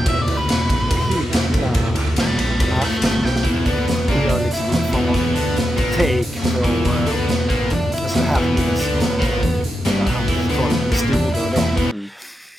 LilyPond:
<<
  \new Staff \with { instrumentName = "Tonewheel organ" } { \time 4/4 \key e \minor \tempo 4 = 141 <e' g' b'>8 <e' g' b'>8 <e' g' b'>8 <e' g' b'>8 <e' g' b'>8 <e' g' b'>8 <e' g' b'>8 <e' g' b'>8 | <e' g' a'>8 <e' g' d''>8 <e' g' b'>8 <e' g' b'>8 <e' g' b'>8 <e' g' b'>8 <e' g' b'>8 <e' g' b'>8 | r1 | r1 |
r1 | r1 | <e' g' b'>8 <e' g' b'>8 <e' g' b'>8 <e' g' b'>8 <e' g' b'>8 <e' g' b'>8 <e' g' b'>8 <e' g' b'>8 | }
  \new Staff \with { instrumentName = "Lead electric guitar" } { \time 4/4 \key e \minor \tuplet 3/2 { e''8 d''8 b'8~ } b'4. r4. | r4 <g'' b''>8 <g'' b''>8 <g'' b''>8 <e'' a''>8 <e'' a''>8 g''8 | r8 b4 d'4 e'8 e'8 b8~ | b2~ b8 r4. |
r8 b4. d'8 e'8 e'8 b8~ | b2~ b8 r4. | r8 b4 b8 d'8 e'8 e'8 b8 | }
  \new Staff \with { instrumentName = "Overdriven electric guitar" } { \clef bass \time 4/4 \key e \minor r1 | r1 | <e, e>8 <d d'>8 e,8 <ais, ais>8 e,8 r8 e,8 <e, e>8 | <e, e>8 <d d'>8 e,8 <ais, ais>8 e,8 r8 e,8 <e, e>8 |
<e, e>8 <d d'>8 e,8 <ais, ais>8 e,8 r8 e,8 <e, e>8 | <e, e>8 <d d'>8 e,8 <ais, ais>8 e,8 r8 <g, g>8 <b, b>8 | <e, e>8 <d d'>8 e,8 <ais, ais>8 e,8 r8 e,8 <e, e>8 | }
  \new Staff \with { instrumentName = "Picked electric bass" } { \clef bass \time 4/4 \key e \minor e,,8 d,8 e,,8 ais,,8 e,,8 r8 e,,8 e,,8 | e,,8 d,8 e,,8 ais,,8 e,,8 r8 g,,8 b,,8 | e,,8 d,8 e,,8 ais,,8 e,,8 r8 e,,8 e,,8 | e,,8 d,8 e,,8 ais,,8 e,,8 r8 e,,8 e,,8 |
e,,8 d,8 e,,8 ais,,8 e,,8 r8 e,,8 e,,8 | e,,8 d,8 e,,8 ais,,8 e,,8 r8 g,,8 b,,8 | e,,8 d,8 e,,8 ais,,8 e,,8 r8 e,,8 e,,8 | }
  \new DrumStaff \with { instrumentName = "Drums" } \drummode { \time 4/4 <bd cymr>8 cymr8 <cymr sn>8 <bd cymr>8 <bd cymr>8 cymr8 <cymr sn>8 <bd cymr>8 | <bd cymr>8 cymr8 <cymr sn>8 cymr8 <bd cymr>8 <cymr sn>8 <cymr sn>8 sn16 sn16 | <hh bd>8 <hh bd>8 <hh sn>8 <hh bd>8 <hh bd>8 <hh sn>8 <hh sn>8 <hh bd>8 | <hh bd>8 hh8 <hh sn>8 <hh bd>8 <hh bd>8 hh16 sn16 <hh sn>8 <hh bd>8 |
<hh bd>8 hh8 <hh sn>8 <hh bd>8 <hh bd>8 hh16 sn16 <hh sn>8 <hh bd>8 | <hh bd>8 hh8 <hh sn>8 <hh bd>8 <hh bd>8 hh8 <hh sn>8 <hh bd>8 | <hh bd>8 hh8 <hh sn>8 <hh bd>8 <hh bd>8 hh8 <hh sn>8 <hh bd>8 | }
>>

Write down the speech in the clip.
eh, himla märklig. De gör liksom en form av take på eh, alltså Hercules och ja, hans 12 stordåd då. Mm.